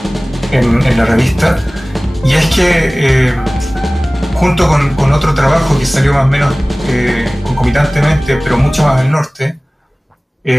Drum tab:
HH |x-x-x-x-x-x-x---xxxxo-x-x---x---|x---x-x-x---x---o---x---x---x---|x---x---x---x---x---x---x---x---|x---x-x-x---x---o---xxxxx---x---|
SD |o-o---o-o---o---ooooo-o-o---o-o-|--o-o---o---------o-----o-------|--------o-----o-o-o---o-o-------|--o-o---o---------o-ooooo---o---|
BD |--------------o-----o-----o---o-|o---------o---------o-----------|o---------o---------o-----o-----|o---------o-------------------o-|

HH |x---o---x---x-xxx---x---x-x-x---|x---x-x-x---x---o---x---x---x---|
SD |------o-o---o-ooo-o-o-o-o---o---|--o-o---o---------o-----o-------|
BD |----------o---------------------|o---------o---------o-----------|